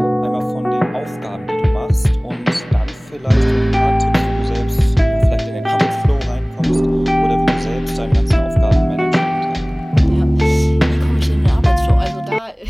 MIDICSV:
0, 0, Header, 1, 5, 480
1, 0, Start_track
1, 0, Key_signature, 0, "minor"
1, 0, Tempo, 833333
1, 1904, Time_signature, 4, 2, 24, 8
1, 7136, End_track
2, 0, Start_track
2, 0, Title_t, "Hollow-body jazz guitar"
2, 0, Program_c, 0, 26
2, 0, Note_on_c, 0, 66, 92
2, 346, Note_off_c, 0, 66, 0
2, 373, Note_on_c, 0, 66, 67
2, 477, Note_off_c, 0, 66, 0
2, 477, Note_on_c, 0, 68, 59
2, 826, Note_off_c, 0, 68, 0
2, 856, Note_on_c, 0, 69, 69
2, 1066, Note_off_c, 0, 69, 0
2, 2155, Note_on_c, 0, 67, 78
2, 2846, Note_off_c, 0, 67, 0
2, 2876, Note_on_c, 0, 64, 78
2, 3226, Note_off_c, 0, 64, 0
2, 3256, Note_on_c, 0, 67, 74
2, 3466, Note_off_c, 0, 67, 0
2, 4077, Note_on_c, 0, 67, 72
2, 4768, Note_off_c, 0, 67, 0
2, 4798, Note_on_c, 0, 64, 76
2, 5147, Note_off_c, 0, 64, 0
2, 5175, Note_on_c, 0, 66, 71
2, 5261, Note_off_c, 0, 66, 0
2, 5277, Note_on_c, 0, 67, 85
2, 5487, Note_off_c, 0, 67, 0
2, 5997, Note_on_c, 0, 69, 77
2, 6688, Note_off_c, 0, 69, 0
2, 6716, Note_on_c, 0, 65, 80
2, 7066, Note_off_c, 0, 65, 0
2, 7095, Note_on_c, 0, 69, 79
2, 7136, Note_off_c, 0, 69, 0
2, 7136, End_track
3, 0, Start_track
3, 0, Title_t, "Tine electric piano"
3, 0, Program_c, 1, 4
3, 0, Note_on_c, 1, 47, 56
3, 0, Note_on_c, 1, 57, 55
3, 0, Note_on_c, 1, 69, 54
3, 1, Note_on_c, 1, 62, 56
3, 19, Note_on_c, 1, 71, 67
3, 98, Control_c, 1, 64, 127
3, 114, Note_off_c, 1, 69, 0
3, 1870, Note_off_c, 1, 47, 0
3, 1880, Note_off_c, 1, 57, 0
3, 1881, Note_on_c, 1, 45, 73
3, 1889, Note_off_c, 1, 62, 0
3, 1898, Note_off_c, 1, 71, 0
3, 1899, Note_on_c, 1, 57, 63
3, 1912, Control_c, 1, 64, 0
3, 1919, Note_on_c, 1, 60, 64
3, 1938, Note_on_c, 1, 67, 82
3, 2009, Control_c, 1, 64, 127
3, 3790, Note_off_c, 1, 45, 0
3, 3799, Note_off_c, 1, 57, 0
3, 3800, Note_on_c, 1, 52, 75
3, 3808, Note_off_c, 1, 60, 0
3, 3818, Note_off_c, 1, 67, 0
3, 3819, Note_on_c, 1, 59, 67
3, 3832, Control_c, 1, 64, 0
3, 3838, Note_on_c, 1, 62, 62
3, 3857, Note_on_c, 1, 66, 65
3, 3884, Note_off_c, 1, 66, 0
3, 3895, Note_on_c, 1, 67, 80
3, 3929, Control_c, 1, 64, 127
3, 4989, Note_off_c, 1, 52, 0
3, 4999, Note_off_c, 1, 59, 0
3, 5008, Note_off_c, 1, 62, 0
3, 5014, Note_on_c, 1, 52, 44
3, 5025, Note_on_c, 1, 59, 37
3, 5034, Note_on_c, 1, 62, 41
3, 5036, Note_off_c, 1, 67, 0
3, 5043, Note_on_c, 1, 78, 51
3, 5720, Note_on_c, 1, 50, 74
3, 5739, Note_off_c, 1, 52, 0
3, 5739, Note_on_c, 1, 57, 65
3, 5744, Note_off_c, 1, 59, 0
3, 5749, Note_off_c, 1, 62, 0
3, 5751, Control_c, 1, 64, 0
3, 5754, Note_off_c, 1, 78, 0
3, 5759, Note_on_c, 1, 60, 66
3, 5778, Note_on_c, 1, 64, 62
3, 5804, Note_off_c, 1, 64, 0
3, 5816, Note_on_c, 1, 65, 77
3, 5843, Control_c, 1, 64, 127
3, 7136, Note_off_c, 1, 50, 0
3, 7136, Note_off_c, 1, 57, 0
3, 7136, Note_off_c, 1, 60, 0
3, 7136, Note_off_c, 1, 65, 0
3, 7136, End_track
4, 0, Start_track
4, 0, Title_t, "Analog synth bass"
4, 0, Program_c, 2, 38
4, 1904, Note_on_c, 2, 33, 94
4, 2841, Note_off_c, 2, 33, 0
4, 2865, Note_on_c, 2, 31, 92
4, 3092, Note_off_c, 2, 31, 0
4, 3587, Note_on_c, 2, 33, 89
4, 3716, Note_off_c, 2, 33, 0
4, 3827, Note_on_c, 2, 28, 112
4, 4763, Note_off_c, 2, 28, 0
4, 4785, Note_on_c, 2, 28, 97
4, 5012, Note_off_c, 2, 28, 0
4, 5506, Note_on_c, 2, 30, 98
4, 5636, Note_off_c, 2, 30, 0
4, 5744, Note_on_c, 2, 38, 102
4, 6681, Note_off_c, 2, 38, 0
4, 6705, Note_on_c, 2, 36, 92
4, 6931, Note_off_c, 2, 36, 0
4, 7136, End_track
5, 0, Start_track
5, 0, Title_t, "Drums"
5, 228, Note_on_c, 9, 42, 58
5, 286, Note_off_c, 9, 42, 0
5, 468, Note_on_c, 9, 38, 102
5, 468, Note_on_c, 9, 42, 85
5, 470, Note_on_c, 9, 26, 78
5, 525, Note_off_c, 9, 38, 0
5, 526, Note_off_c, 9, 42, 0
5, 528, Note_off_c, 9, 26, 0
5, 604, Note_on_c, 9, 42, 39
5, 662, Note_off_c, 9, 42, 0
5, 703, Note_on_c, 9, 42, 55
5, 761, Note_off_c, 9, 42, 0
5, 852, Note_on_c, 9, 42, 46
5, 910, Note_off_c, 9, 42, 0
5, 944, Note_on_c, 9, 36, 81
5, 946, Note_on_c, 9, 42, 69
5, 1001, Note_off_c, 9, 36, 0
5, 1003, Note_off_c, 9, 42, 0
5, 1092, Note_on_c, 9, 36, 77
5, 1150, Note_off_c, 9, 36, 0
5, 1179, Note_on_c, 9, 36, 85
5, 1185, Note_on_c, 9, 42, 62
5, 1237, Note_off_c, 9, 36, 0
5, 1242, Note_off_c, 9, 42, 0
5, 1327, Note_on_c, 9, 38, 35
5, 1385, Note_off_c, 9, 38, 0
5, 1419, Note_on_c, 9, 42, 85
5, 1425, Note_on_c, 9, 38, 100
5, 1427, Note_on_c, 9, 26, 85
5, 1476, Note_off_c, 9, 42, 0
5, 1483, Note_off_c, 9, 38, 0
5, 1485, Note_off_c, 9, 26, 0
5, 1563, Note_on_c, 9, 36, 94
5, 1621, Note_off_c, 9, 36, 0
5, 1660, Note_on_c, 9, 42, 62
5, 1718, Note_off_c, 9, 42, 0
5, 1902, Note_on_c, 9, 36, 104
5, 1903, Note_on_c, 9, 49, 86
5, 1906, Note_on_c, 9, 42, 91
5, 1960, Note_off_c, 9, 36, 0
5, 1961, Note_off_c, 9, 49, 0
5, 1963, Note_off_c, 9, 42, 0
5, 2149, Note_on_c, 9, 42, 59
5, 2206, Note_off_c, 9, 42, 0
5, 2388, Note_on_c, 9, 38, 106
5, 2388, Note_on_c, 9, 42, 87
5, 2390, Note_on_c, 9, 26, 84
5, 2445, Note_off_c, 9, 38, 0
5, 2446, Note_off_c, 9, 42, 0
5, 2448, Note_off_c, 9, 26, 0
5, 2622, Note_on_c, 9, 42, 57
5, 2680, Note_off_c, 9, 42, 0
5, 2758, Note_on_c, 9, 36, 86
5, 2771, Note_on_c, 9, 42, 46
5, 2815, Note_off_c, 9, 36, 0
5, 2829, Note_off_c, 9, 42, 0
5, 2862, Note_on_c, 9, 36, 84
5, 2864, Note_on_c, 9, 42, 74
5, 2920, Note_off_c, 9, 36, 0
5, 2922, Note_off_c, 9, 42, 0
5, 3012, Note_on_c, 9, 36, 81
5, 3069, Note_off_c, 9, 36, 0
5, 3105, Note_on_c, 9, 42, 64
5, 3162, Note_off_c, 9, 42, 0
5, 3339, Note_on_c, 9, 42, 83
5, 3345, Note_on_c, 9, 38, 93
5, 3347, Note_on_c, 9, 26, 79
5, 3396, Note_off_c, 9, 42, 0
5, 3402, Note_off_c, 9, 38, 0
5, 3405, Note_off_c, 9, 26, 0
5, 3483, Note_on_c, 9, 36, 91
5, 3540, Note_off_c, 9, 36, 0
5, 3578, Note_on_c, 9, 42, 62
5, 3636, Note_off_c, 9, 42, 0
5, 3824, Note_on_c, 9, 42, 90
5, 3882, Note_off_c, 9, 42, 0
5, 4067, Note_on_c, 9, 42, 64
5, 4124, Note_off_c, 9, 42, 0
5, 4306, Note_on_c, 9, 38, 108
5, 4307, Note_on_c, 9, 42, 83
5, 4309, Note_on_c, 9, 26, 86
5, 4364, Note_off_c, 9, 38, 0
5, 4364, Note_off_c, 9, 42, 0
5, 4366, Note_off_c, 9, 26, 0
5, 4542, Note_on_c, 9, 42, 56
5, 4599, Note_off_c, 9, 42, 0
5, 4678, Note_on_c, 9, 36, 87
5, 4692, Note_on_c, 9, 42, 46
5, 4736, Note_off_c, 9, 36, 0
5, 4750, Note_off_c, 9, 42, 0
5, 4783, Note_on_c, 9, 36, 80
5, 4785, Note_on_c, 9, 42, 74
5, 4841, Note_off_c, 9, 36, 0
5, 4842, Note_off_c, 9, 42, 0
5, 4932, Note_on_c, 9, 36, 80
5, 4989, Note_off_c, 9, 36, 0
5, 5019, Note_on_c, 9, 36, 84
5, 5024, Note_on_c, 9, 42, 61
5, 5076, Note_off_c, 9, 36, 0
5, 5081, Note_off_c, 9, 42, 0
5, 5258, Note_on_c, 9, 42, 84
5, 5265, Note_on_c, 9, 38, 99
5, 5267, Note_on_c, 9, 26, 82
5, 5316, Note_off_c, 9, 42, 0
5, 5322, Note_off_c, 9, 38, 0
5, 5325, Note_off_c, 9, 26, 0
5, 5499, Note_on_c, 9, 42, 61
5, 5557, Note_off_c, 9, 42, 0
5, 5742, Note_on_c, 9, 36, 112
5, 5746, Note_on_c, 9, 42, 95
5, 5800, Note_off_c, 9, 36, 0
5, 5803, Note_off_c, 9, 42, 0
5, 5988, Note_on_c, 9, 42, 62
5, 6046, Note_off_c, 9, 42, 0
5, 6228, Note_on_c, 9, 38, 105
5, 6228, Note_on_c, 9, 42, 86
5, 6230, Note_on_c, 9, 26, 83
5, 6285, Note_off_c, 9, 38, 0
5, 6286, Note_off_c, 9, 42, 0
5, 6287, Note_off_c, 9, 26, 0
5, 6463, Note_on_c, 9, 42, 55
5, 6521, Note_off_c, 9, 42, 0
5, 6598, Note_on_c, 9, 36, 84
5, 6612, Note_on_c, 9, 42, 45
5, 6656, Note_off_c, 9, 36, 0
5, 6670, Note_off_c, 9, 42, 0
5, 6703, Note_on_c, 9, 36, 90
5, 6705, Note_on_c, 9, 42, 75
5, 6761, Note_off_c, 9, 36, 0
5, 6763, Note_off_c, 9, 42, 0
5, 6852, Note_on_c, 9, 36, 82
5, 6910, Note_off_c, 9, 36, 0
5, 6947, Note_on_c, 9, 42, 63
5, 7004, Note_off_c, 9, 42, 0
5, 7136, End_track
0, 0, End_of_file